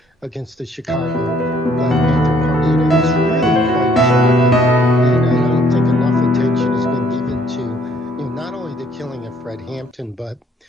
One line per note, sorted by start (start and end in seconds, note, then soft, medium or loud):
0.88 1.88 E2 medium
0.88 1.09 E5 medium
1.01 1.22 B4 medium
1.14 1.35 B3 medium
1.14 1.35 G4 soft
1.27 1.48 E5 medium
1.40 1.60 B4 medium
1.53 1.73 G4 medium
1.65 1.86 B2 medium
1.65 1.86 B3 medium
1.78 1.91 E5 medium
1.91 2.88 D#2 medium
1.91 2.11 F#5 medium
2.04 2.24 B4 medium
2.16 2.36 A4 medium
2.28 2.48 F#5 medium
2.41 2.61 B4 medium
2.54 2.74 A4 medium
2.66 2.86 D#3 medium
2.78 2.91 F#5 medium
2.90 3.41 E2 medium
2.90 3.11 E5 loud
3.03 3.24 B4 medium
3.16 3.37 G4 medium
3.29 3.43 E5 medium
3.42 3.95 A2 medium
3.42 3.64 F#5 loud
3.56 3.77 C5 medium
3.69 3.90 F#4 medium
3.82 3.96 F#5 medium
3.96 4.50 B2 loud
3.96 4.18 E5 loud
4.10 4.32 B4 medium
4.24 4.46 G4 medium
4.38 4.52 E5 medium
4.52 5.10 B2 loud
4.52 4.76 D#5 loud
4.67 4.91 A4 medium
4.82 5.06 F#4 medium
4.97 5.12 D#5 medium
5.13 8.96 E2 medium
5.31 8.96 B2 medium
5.51 8.96 E3 medium
5.71 8.96 G3 medium
5.92 8.96 B3 medium
6.14 8.96 E4 medium
6.37 8.96 G4 medium
6.60 8.96 B4 medium
6.84 8.96 E5 medium